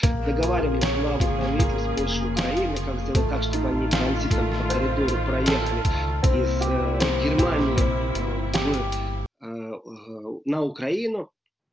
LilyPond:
<<
  \new Staff \with { instrumentName = "Grand piano" } { \time 4/4 \key f \phrygian \tempo 4 = 78 bes8 f'8 des''8 f'8 bes4 f'4 | a8 ees'8 f'8 a'8 c''4 a'4 | c'8 g'8 c'8 g'8 c'4 g'4 | }
  \new Staff \with { instrumentName = "String section" } { \time 4/4 \key f \phrygian <des bes aes'>1 | <ees a f'>1 | <c bes e'>1 | }
  \new Staff \with { instrumentName = "Sub bass" } { \clef bass \time 4/4 \key f \phrygian bes,,8. bes,,8. aes,,4 f,,4. | a,,8. a,,8. a,,4 a,,4 des,8 | c,8. c,8. bes,,4 g,,4. | }
  \new DrumStaff \with { instrumentName = "Drums" } \drummode { \time 4/4 <hh bd>8 hh8 <hh sn>8 <hh bd>16 sn16 <hh bd>8 hh8 <hh sn>16 hh16 hh8 | <hh bd>8 hh8 <hh sn>8 <hh bd>16 sn16 hh8 hh8 <hh sn>16 hh16 <hh bd>8 | <hh bd>8 hh8 <hh sn>8 <hh bd>16 sn16 <hh bd>8 hh8 <hh sn>16 hh16 hh8 | }
>>